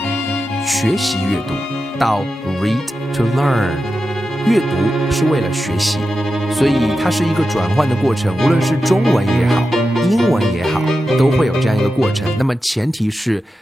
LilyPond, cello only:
\new Staff \with { instrumentName = "Cello" } { \clef bass \time 3/4 \key des \major \tempo 4 = 132 aes,8 aes,8 aes,8 aes,8 aes,8 aes,8 | des8 des8 des8 des8 des8 des8 | des2 aes,4 | des2. |
aes,2 ees,4 | aes,2. | \key c \minor c4 c4 ces4 | bes,4 bes,4 ees4 |
c4 c4 aes,4 | }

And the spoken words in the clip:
学习阅读 到 read to learn，阅读是为了学习，所以它是一个转换的过程。无论是中文也好，英文也好，都会有这样一个过程。那么前提是